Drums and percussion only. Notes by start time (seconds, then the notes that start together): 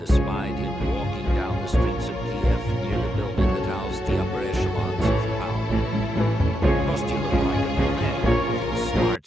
0.09 taiko
0.81 taiko
1.04 taiko low-mid
1.26 taiko
1.50 taiko low-mid
1.73 taiko
2.43 taiko
2.67 taiko low-mid
2.90 taiko
3.14 taiko low-mid
3.38 taiko
4.07 taiko
4.31 taiko low-mid
4.54 taiko
4.77 taiko low-mid
5.00 taiko
5.70 taiko
5.93 taiko high
6.16 taiko high
6.40 taiko low
6.63 taiko
7.32 taiko
7.54 taiko low-mid
7.78 taiko
8.01 taiko low-mid
8.23 taiko
8.93 taiko